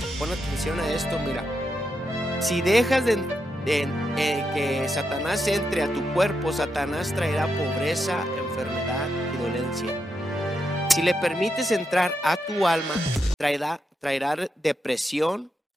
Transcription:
Already playing: ambient pad G4 E5 C6
0.01 supersaw synth G2 D3 A#3 G4 D5, violin section A#4, crash, impact
0.08 ambient pad A#5
0.15 ambient pad D5
0.83 violin section E5
1.45 violin section C5
1.65 supersaw synth F2 C3 A3 F4 C5, ambient pad F4
1.82 ambient pad C5
1.98 ambient pad A5
2.06 violin section E5
3.29 supersaw synth G2 D3 A#3 G4 D5, ambient pad G4, violin section D5
3.36 ambient pad D5
3.65 ambient pad A#5
4.12 violin section G5
4.74 violin section E5
4.94 supersaw synth D2 D3 A3 F4 A4, ambient pad F4
5.01 ambient pad A5
5.35 violin section D5
6.58 supersaw synth G2 A#3 G4 D5, ambient pad G4, violin section A#4
6.98 ambient pad A#5
7.41 violin section E5
8.02 violin section C5
8.23 supersaw synth F2 C3 A3 F4 C5, ambient pad F4
8.55 ambient pad C5
8.64 violin section E5
8.77 ambient pad A5
9.87 supersaw synth G2 D3 A#3 G4 D5, ambient pad G4, violin section D5
9.91 ambient pad D5
10.34 ambient pad A#5
10.69 violin section G5
11.31 violin section E5
11.93 violin section D5
12.34 reverse cymbal
12.95 high tom
13.06 mid tom
13.16 wobble bass G1, supersaw synth A#3, ambient pad G4, kick, closed hi-hat, crash, impact

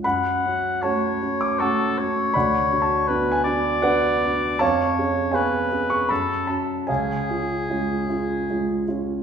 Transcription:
0.04 grand piano F#2 F#5 B5, oboe F#5
0.46 grand piano C#4 F#4
0.82 grand piano A3 C#4 F#4 C#5 F#5 A5, oboe C#5
1.22 grand piano C#4 F#4
1.41 grand piano D6
1.59 grand piano A3 C#4 F#4 F#5 A5 C#6, oboe A4
1.98 grand piano C#4 F#4, oboe C#5
2.34 grand piano D2 D5 F#5 B5
2.73 grand piano D4 F#4
2.82 grand piano A5
3.08 grand piano B3 D4 F#4, oboe B4
3.32 grand piano G#5
3.44 grand piano D4 F#4, oboe D5
3.82 grand piano B3 D4 F#4 B4 D5 F#5
4.25 grand piano D4 F#4
4.59 grand piano F2 C#5 F5 A5, oboe C#5
4.98 grand piano C#4 G#4
5.31 grand piano B3 C#4 G#4 C#5 F5 G#5, oboe B4
5.72 grand piano C#4 G#4
5.90 grand piano C#6
6.09 grand piano F#2 B5, oboe A4
6.47 grand piano C#4 F#4 A5
6.87 grand piano C#2 C#5 F5 G#5, oboe G#4
7.30 grand piano C#4 F4
7.70 grand piano G#3 C#4 F4
8.09 grand piano C#4 F4
8.50 grand piano G#3 C#4 F4
8.88 grand piano C#4 F4

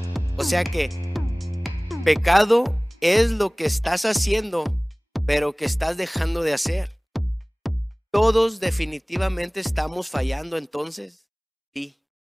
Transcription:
Already playing: analog synth bass F2
0.04 closed hi-hat
0.16 kick, closed hi-hat
0.29 closed hi-hat
0.41 open hi-hat, mid tom
0.54 closed hi-hat
0.66 finger snap, kick, closed hi-hat
0.79 closed hi-hat
0.91 open hi-hat
1.04 closed hi-hat
1.16 kick, closed hi-hat, mid tom
1.29 closed hi-hat
1.41 open hi-hat
1.54 closed hi-hat
1.66 finger snap, kick, closed hi-hat
1.79 closed hi-hat
1.91 open hi-hat, mid tom
2.04 closed hi-hat
2.16 kick
2.41 open hi-hat
2.66 kick
2.91 open hi-hat
3.16 kick
3.41 open hi-hat
3.66 kick
3.91 open hi-hat
4.16 kick
4.41 open hi-hat
4.66 kick
4.91 open hi-hat
5.16 kick
5.41 open hi-hat
5.66 kick
5.91 open hi-hat
6.16 kick
6.41 open hi-hat
6.66 kick
6.91 open hi-hat
7.16 kick
7.41 open hi-hat
7.66 kick
7.91 open hi-hat
8.16 kick
8.41 open hi-hat
8.66 kick
8.91 open hi-hat
9.16 kick
9.41 open hi-hat
9.66 kick
9.91 open hi-hat
10.16 kick

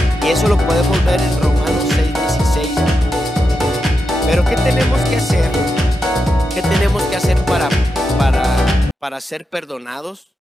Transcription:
Already playing: ambient pad D4, string section F#4 F#5
0.11 closed hi-hat, shaker
0.21 grand piano B3 E4 G4 D5 A5, closed hi-hat, open hi-hat, ride
0.35 analog synth bass B1, closed hi-hat, shaker
0.46 kick, closed hi-hat, shaker
0.59 grand piano B3 E4 G4 D5 F#5, closed hi-hat, shaker
0.70 analog synth bass B1, closed hi-hat, open hi-hat, ride
0.83 clap, closed hi-hat, shaker
0.94 kick, snare, clap, closed hi-hat, shaker
1.07 analog synth bass B1, grand piano B3 E4 G4 D5 F#5, closed hi-hat, shaker
1.18 closed hi-hat, open hi-hat, ride
1.32 closed hi-hat, shaker
1.42 analog synth bass B1, grand piano B2 D4 A4 B4 F#5, string section F#5, kick, closed hi-hat, shaker
1.56 snare, closed hi-hat, shaker
1.67 analog synth bass F#1, grand piano B2 D4 A4 B4 F#5, closed hi-hat, open hi-hat, ride
1.80 closed hi-hat, shaker
1.91 analog synth bass B1, kick, snare, clap, closed hi-hat, shaker
2.04 closed hi-hat, shaker
2.15 grand piano B3 E4 A#4 C#5 F#5, ambient pad E4, closed hi-hat, open hi-hat, ride
2.28 analog synth bass B1, closed hi-hat, shaker
2.39 grand piano B3 E4 A#4 C#5 A#5, kick, closed hi-hat, shaker
2.53 snare, closed hi-hat, shaker
2.64 closed hi-hat, open hi-hat, ride
2.76 analog synth bass E2, grand piano B3 E4 A#4 C#5 F#5, snare, closed hi-hat, shaker
2.88 kick, snare, clap, closed hi-hat, shaker
3.01 analog synth bass B1, closed hi-hat, shaker
3.12 grand piano B2 D4 A4 B4 A5, ambient pad D4, closed hi-hat, open hi-hat, ride
3.25 closed hi-hat, shaker
3.35 analog synth bass B1, grand piano B2 D4 A4 B4 F#5, ambient pad B4, kick, closed hi-hat, shaker
3.49 snare, closed hi-hat, shaker
3.60 analog synth bass F#1, grand piano B2 D4 A4 B4 A5, closed hi-hat, open hi-hat, ride
3.74 closed hi-hat, shaker
3.84 analog synth bass B1, kick, snare, clap, closed hi-hat, shaker
3.98 closed hi-hat, shaker
4.09 grand piano B3 E4 G4 D5 A5, closed hi-hat, open hi-hat, ride
4.22 analog synth bass B1, closed hi-hat, shaker
4.32 kick, closed hi-hat, shaker
4.46 grand piano B3 E4 G4 D5 F#5, closed hi-hat, shaker
4.57 analog synth bass B1, closed hi-hat, open hi-hat, ride
4.70 clap, closed hi-hat, shaker
4.81 kick, snare, clap, closed hi-hat, shaker
4.94 grand piano B3 E4 G4 D5 F#5, closed hi-hat, shaker
5.05 analog synth bass A1, closed hi-hat, open hi-hat, ride
5.19 closed hi-hat, shaker
5.30 analog synth bass B1, grand piano B2 D4 A4 B4 F#5, kick, closed hi-hat, shaker
5.43 snare, closed hi-hat, shaker
5.54 analog synth bass F#1, grand piano B2 D4 A4 B4 F#5, closed hi-hat, open hi-hat, ride
5.67 closed hi-hat, shaker
5.78 analog synth bass B1, kick, snare, clap, closed hi-hat, shaker
5.91 closed hi-hat, shaker
6.01 grand piano B3 E4 A#4 C#5 F#5, ambient pad E4, snare, closed hi-hat, open hi-hat, ride
6.15 analog synth bass B1, closed hi-hat, shaker
6.26 grand piano B3 E4 A#4 C#5 A#5, kick, closed hi-hat, shaker
6.40 closed hi-hat, shaker
6.50 closed hi-hat, open hi-hat, ride
6.64 analog synth bass E2, grand piano B3 E4 A#4 C#5 F#5, snare, closed hi-hat, shaker
6.74 kick, snare, clap, closed hi-hat, shaker
6.88 analog synth bass B1, closed hi-hat, shaker
6.99 grand piano B2 D4 A4 B4 A5, ambient pad D4, closed hi-hat, open hi-hat, ride
7.12 closed hi-hat, shaker
7.23 analog synth bass B1, grand piano B2 D4 A4 B4 F#5, ambient pad B4, kick, closed hi-hat, shaker
7.36 snare, closed hi-hat, shaker
7.47 analog synth bass F#1, grand piano B2 D4 A4 B4 A5, closed hi-hat, open hi-hat, ride
7.61 closed hi-hat, shaker
7.72 analog synth bass B1, kick, snare, clap, closed hi-hat, shaker
7.85 closed hi-hat, shaker
7.96 grand piano B3 E4 G4 D5 A5, closed hi-hat, open hi-hat, ride
8.09 analog synth bass B1, closed hi-hat, shaker
8.20 analog synth bass B1, kick, closed hi-hat, shaker
8.32 grand piano B3 E4 G4 D5 F#5, snare, closed hi-hat, shaker
8.44 analog synth bass B1, closed hi-hat, open hi-hat, ride
8.57 grand piano B3 E4 G4 D5 G5, clap, closed hi-hat, shaker
8.68 kick, snare, clap, closed hi-hat, shaker
8.82 analog synth bass D2, closed hi-hat, shaker

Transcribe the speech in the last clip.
Y eso lo podemos ver en Romanos 6, 16. Pero ¿qué tenemos que hacer? ¿Qué tenemos que hacer para, para, para ser perdonados?